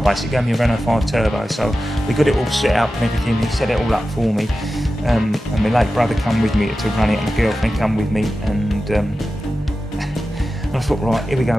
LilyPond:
<<
  \new Staff \with { instrumentName = "Steel-string acoustic guitar" } { \time 4/4 \key g \minor \tempo 4 = 125 r1 | r1 | r1 | r1 |
<g, d g bes d' bes'>8 <g bes d' bes'>8 <g, d g bes d' bes'>8 <g bes d' bes'>8 <g bes d' bes'>8 <g bes d' bes'>8 <g, d g bes d' bes'>8 <g bes d' bes'>8 | <g, d g bes d' bes'>8 <g bes d' bes'>8 <g, d g bes d' bes'>8 <g bes d' bes'>8 <g bes d' bes'>8 <g bes d' bes'>8 <g, d g bes d' bes'>8 <g bes d' bes'>8 | }
  \new Staff \with { instrumentName = "Distorted electric guitar" } { \clef bass \time 4/4 \key g \minor <g, d>16 <g, d>8 r8 <f, c>16 <g, d>16 <g, d>16 <g, d>16 <g, d>16 <cis aes>16 r8 <g, d>16 <g, d g>8~ | <g, d g>8. <cis aes cis'>8. <cis aes>16 <c g>16 <bes, f bes>8 <d a>16 <cis aes>16 <g, d>16 <c g c'>8 <d a>16 | <g, d>16 <g, d>8 r8 <f, c>16 <g, d>16 <g, d>16 <g, d>16 <g, d>16 <cis aes>16 r8 <g, d>16 <g, d g>8~ | <g, d g>8. <cis aes cis'>8. <cis aes>16 <c g>16 <bes, f bes>8 <d a>16 <cis aes>16 <g, d>16 <c g c'>8 <d a>16 |
<g, d>8 <g, d>8 <g, e>8 <g, d>8 <g, d>8 <g, d>8 <g, e>8 <g, d>8 | <g, d>8 <g, d>8 <g, e>8 <g, d>8 <g, d>8 <g, d>8 <g, e>8 <g, d>8 | }
  \new Staff \with { instrumentName = "Overdriven electric guitar" } { \clef bass \time 4/4 \key g \minor <g, d>16 <g, d>8 r8 <f, c>16 <g, d>16 <g, d>16 <g, d>16 <g, d>16 <cis aes>16 r8 <g, d>16 <g, d g>8~ | <g, d g>8. <cis aes cis'>8. <cis aes>16 <c g>16 <bes, f bes>8 <d a>16 <cis aes>16 <g, d>16 <c g c'>8 <d a>16 | <g, d>16 <g, d>8 r8 <f, c>16 <g, d>16 <g, d>16 <g, d>16 <g, d>16 <cis aes>16 r8 <g, d>16 <g, d g>8~ | <g, d g>8. <cis aes cis'>8. <cis aes>16 <c g>16 <bes, f bes>8 <d a>16 <cis aes>16 <g, d>16 <c g c'>8 <d a>16 |
<g, d>8 <g, d>8 <g, e>8 <g, d>8 <g, d>8 <g, d>8 <g, e>8 <g, d>8 | <g, d>8 <g, d>8 <g, e>8 <g, d>8 <g, d>8 <g, d>8 <g, e>8 <g, d>8 | }
  \new Staff \with { instrumentName = "Fingered electric bass" } { \clef bass \time 4/4 \key g \minor g,,16 g,,8 r8 f,,16 g,,16 g,,16 g,,16 g,,16 cis,16 r8 g,,16 g,,8~ | g,,8. cis,8. cis,16 c,16 bes,,8 d,16 cis,16 g,,16 c,8 d,16 | g,,16 g,,8 r8 f,,16 g,,16 g,,16 g,,16 g,,16 cis,16 r8 g,,16 g,,8~ | g,,8. cis,8. cis,16 c,16 bes,,8 d,16 cis,16 g,,16 c,8 d,16 |
g,,8 g,,8 g,,4 g,,8 g,,8 g,,8 g,,8 | g,,8 g,,8 g,,8 g,,8 g,,8 g,,8 g,,8 c,8 | }
  \new DrumStaff \with { instrumentName = "Drums" } \drummode { \time 4/4 <cymc bd>4 <hho sn>16 bd8. <hho bd>8 bd8 <hho sn>8 bd8 | <hho bd>8. bd16 <hho sn>8 bd8 hho8 bd8 <hho sn>16 bd8 bd16 | <hho bd>4 <hho sn>16 bd8. <hho bd>8 bd8 <hho sn>8 bd8 | <hho bd>8. bd16 <hho sn>8 bd8 hho8 bd8 <hho sn>16 bd8 bd16 |
<hho bd>8 hho8 <hho sn>8 <hho bd>8 <hho bd>8 <hho bd>8 <hho sn>8 hho8 | <hho bd>8 hho8 <hho sn>8 <hho bd>8 <hho bd>8 <hho bd>8 <hho sn>8 hho8 | }
>>